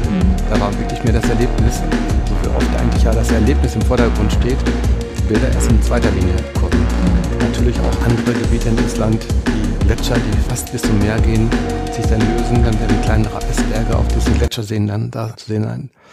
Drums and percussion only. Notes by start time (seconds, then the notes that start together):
0.04 open hi-hat, ride, cabasa
0.21 kick, closed hi-hat, ride
0.30 snare
0.38 closed hi-hat, ride, cabasa
0.47 cross-stick, snare
0.55 snare, closed hi-hat, open hi-hat
0.64 cross-stick
0.73 open hi-hat, ride, cabasa
0.81 ride
0.90 closed hi-hat, ride
0.98 ride
1.07 kick, closed hi-hat, ride, cabasa
1.15 snare
1.24 snare, closed hi-hat, ride
1.33 ride
1.41 open hi-hat, ride, cabasa
1.50 snare
1.58 kick, closed hi-hat, ride
1.67 snare
1.75 snare, closed hi-hat, ride, cabasa
1.84 cross-stick, ride
1.92 snare, closed hi-hat, ride
2.01 cross-stick, snare
2.10 kick, open hi-hat, cabasa
2.27 closed hi-hat, ride
2.35 snare
2.44 kick, closed hi-hat, cabasa
2.61 snare, closed hi-hat, ride
2.70 cross-stick
2.78 open hi-hat, ride, cabasa
2.95 kick, closed hi-hat, ride
3.04 snare
3.13 closed hi-hat, ride, cabasa
3.21 cross-stick, snare
3.30 snare, closed hi-hat, open hi-hat
3.38 cross-stick
3.47 open hi-hat, ride, cabasa
3.55 ride
3.64 closed hi-hat, ride
3.73 ride
3.81 kick, closed hi-hat, ride, cabasa
3.90 snare
3.98 snare, closed hi-hat, ride
4.07 ride
4.15 open hi-hat, ride, cabasa
4.33 kick, closed hi-hat, ride
4.41 snare
4.50 snare, closed hi-hat, ride, cabasa
4.58 cross-stick, ride
4.67 snare, closed hi-hat, ride
4.75 cross-stick, snare
4.84 kick, open hi-hat, ride, cabasa
5.01 closed hi-hat, ride
5.10 snare
5.18 kick, closed hi-hat, ride, cabasa
5.27 snare
5.35 snare, closed hi-hat, ride
5.44 cross-stick
5.53 open hi-hat, ride, cabasa
5.70 kick, closed hi-hat, ride
5.78 snare
5.87 closed hi-hat, ride, cabasa
5.95 cross-stick, snare
6.04 snare, closed hi-hat, open hi-hat
6.12 cross-stick
6.21 open hi-hat, ride, cabasa
6.30 ride
6.38 closed hi-hat, ride
6.47 ride
6.55 kick, closed hi-hat, ride, cabasa
6.64 snare
6.72 snare, closed hi-hat, ride
6.81 ride
6.90 snare, open hi-hat, cabasa
6.94 snare, open hi-hat
6.98 snare, open hi-hat
7.03 snare, open hi-hat
7.07 kick, snare, closed hi-hat, open hi-hat
7.15 snare
7.24 snare, closed hi-hat, ride, cabasa
7.33 cross-stick, ride, cabasa
7.41 snare, closed hi-hat, ride
7.50 cross-stick, snare
7.58 kick, open hi-hat, ride, cabasa
7.75 snare, closed hi-hat, open hi-hat
7.84 snare, open hi-hat
7.93 kick, snare, closed hi-hat, open hi-hat, cabasa
8.01 snare, open hi-hat, cabasa
8.10 snare, closed hi-hat, ride
8.18 snare, ride, cabasa
8.27 snare, open hi-hat, ride, cabasa
8.35 snare, ride
8.44 kick, closed hi-hat, crash, ride
8.53 snare
8.61 closed hi-hat, ride, cabasa
8.70 snare
8.78 snare, closed hi-hat, open hi-hat
8.87 cross-stick
8.95 closed hi-hat, ride, cabasa
9.04 ride
9.13 closed hi-hat, ride
9.21 cross-stick, ride
9.30 kick, closed hi-hat, ride, cabasa
9.38 snare
9.47 snare, closed hi-hat, ride
9.55 ride
9.64 cross-stick, open hi-hat, ride, cabasa
9.81 kick, closed hi-hat, ride
9.90 snare
9.98 snare, closed hi-hat, open hi-hat, ride, cabasa
10.07 snare, open hi-hat
10.15 snare, closed hi-hat, ride
10.24 cross-stick, snare
10.32 kick, closed hi-hat, ride, cabasa
10.50 cross-stick, closed hi-hat, ride
10.58 snare
10.67 closed hi-hat, ride, cabasa
10.75 snare
10.84 snare, closed hi-hat, ride
11.01 cross-stick, snare, open hi-hat, ride, cabasa
11.18 kick, closed hi-hat, ride
11.27 snare
11.35 closed hi-hat, ride, cabasa
11.44 snare
11.52 snare, closed hi-hat, open hi-hat
11.61 cross-stick
11.70 closed hi-hat, ride, cabasa
11.78 ride
11.87 closed hi-hat, ride
11.95 cross-stick, ride
12.04 kick, closed hi-hat, ride, cabasa
12.13 snare
12.21 snare, closed hi-hat, ride
12.30 ride
12.38 cross-stick, open hi-hat, ride, cabasa
12.55 kick, closed hi-hat, ride
12.64 snare
12.73 snare, closed hi-hat, ride, cabasa
12.81 ride, cabasa
12.90 snare, closed hi-hat, ride
12.98 cross-stick, snare
13.07 kick, closed hi-hat, ride, cabasa
13.24 cross-stick, closed hi-hat, ride
13.32 snare
13.41 closed hi-hat, ride, cabasa
13.50 snare, cabasa
13.58 snare, closed hi-hat
13.75 cross-stick, open hi-hat, ride, cabasa
13.92 kick, closed hi-hat, ride
14.01 snare
14.10 closed hi-hat, ride, cabasa
14.18 snare
14.27 snare, closed hi-hat, open hi-hat
14.35 cross-stick
14.44 closed hi-hat, ride, cabasa